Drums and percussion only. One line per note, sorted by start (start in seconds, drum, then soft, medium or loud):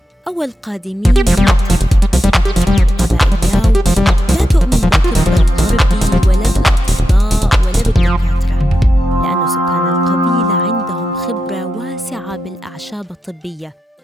1.05 kick loud
1.05 closed hi-hat medium
1.16 closed hi-hat medium
1.27 open hi-hat loud
1.37 closed hi-hat medium
1.48 kick loud
1.48 clap loud
1.48 closed hi-hat medium
1.59 closed hi-hat medium
1.70 open hi-hat loud
1.81 closed hi-hat medium
1.91 kick loud
1.91 closed hi-hat medium
2.02 closed hi-hat medium
2.13 open hi-hat loud
2.24 closed hi-hat medium
2.35 kick loud
2.35 clap loud
2.35 closed hi-hat medium
2.45 closed hi-hat medium
2.56 open hi-hat loud
2.62 closed hi-hat medium
2.67 closed hi-hat medium
2.78 kick loud
2.78 closed hi-hat medium
2.88 closed hi-hat medium
2.99 open hi-hat loud
3.10 closed hi-hat medium
3.21 kick loud
3.21 clap loud
3.21 closed hi-hat medium
3.32 closed hi-hat medium
3.42 open hi-hat loud
3.53 closed hi-hat medium
3.64 kick loud
3.64 closed hi-hat medium
3.75 closed hi-hat medium
3.86 open hi-hat loud
3.96 closed hi-hat medium
4.07 kick loud
4.07 clap loud
4.07 closed hi-hat medium
4.18 closed hi-hat medium
4.29 open hi-hat loud
4.34 closed hi-hat medium
4.40 closed hi-hat medium
4.50 kick loud
4.50 closed hi-hat medium
4.61 closed hi-hat soft
4.72 open hi-hat loud
4.83 closed hi-hat medium
4.94 kick loud
4.94 clap loud
4.94 closed hi-hat medium
5.04 closed hi-hat medium
5.15 open hi-hat loud
5.26 closed hi-hat medium
5.37 kick loud
5.37 closed hi-hat medium
5.48 closed hi-hat medium
5.58 open hi-hat loud
5.69 closed hi-hat medium
5.80 kick loud
5.80 clap loud
5.80 closed hi-hat medium
5.91 closed hi-hat medium
6.01 open hi-hat loud
6.07 closed hi-hat medium
6.12 closed hi-hat medium
6.23 kick loud
6.23 closed hi-hat medium
6.34 closed hi-hat medium
6.45 open hi-hat loud
6.55 closed hi-hat medium
6.66 kick loud
6.66 clap loud
6.66 closed hi-hat medium
6.77 closed hi-hat medium
6.88 open hi-hat loud
6.99 closed hi-hat soft
7.09 kick loud
7.09 closed hi-hat medium
7.20 closed hi-hat medium
7.31 open hi-hat loud
7.42 closed hi-hat medium
7.53 kick loud
7.53 clap loud
7.53 closed hi-hat medium
7.63 closed hi-hat medium
7.74 open hi-hat loud
7.80 closed hi-hat medium
7.85 closed hi-hat medium
7.96 kick loud
8.60 mid tom medium
8.71 floor tom medium
8.82 kick medium